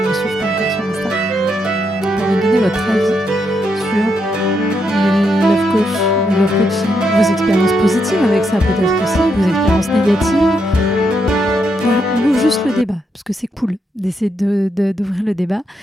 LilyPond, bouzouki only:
\new Staff \with { instrumentName = "Bouzouki" } { \time 6/8 \key g \major \tempo 4. = 112 <a, d b g'>4 <a, d b g'>8 <a, d b g'>4 <d b g'>8 | <g, e b fis'>4 <g, e b fis'>8 <g, e b fis'>4 <e b fis'>8 | <a, d a fis'>4 <a, d a fis'>8 <a, d a fis'>4 <d a fis'>8 | <a, d b g'>4 <a, d b g'>8 <a, d b g'>4 <d b g'>8 |
<g, e b d'>4 <g, e b d'>8 <g, e b d'>4 <e b d'>8 | <g, fis b e'>4 <g, fis b e'>8 <g, b e'>4 <fis b e'>8 | <g, e c' e'>4 <g, e c' e'>8 <g, e c' e'>4 <e c' e'>8 | <a, fis a d'>4 <a, fis a d'>8 <a, fis a d'>4 <fis a d'>8 |
<a, g b d'>4 <a, g b d'>8 <a, g b d'>4 <g b d'>8 | <g, fis b e'>4 <g, fis b e'>8 <g, fis b e'>4 <fis b e'>8 | <a, fis a d'>4 <a, fis a d'>8 <a, fis a d'>4 <fis a d'>8 | <a, g b d'>4 <a, g b d'>8 <a, g b d'>4 <g b d'>8 | }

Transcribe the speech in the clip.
ne me suivent pas encore sur Insta, pour me donner votre avis sur les love coach, le love coaching, vos expériences positives avec ça peut-être aussi, vos expériences négatives. Voilà, on ouvre juste le débat, parce que c'est cool d'essayer d'ouvrir de, le débat.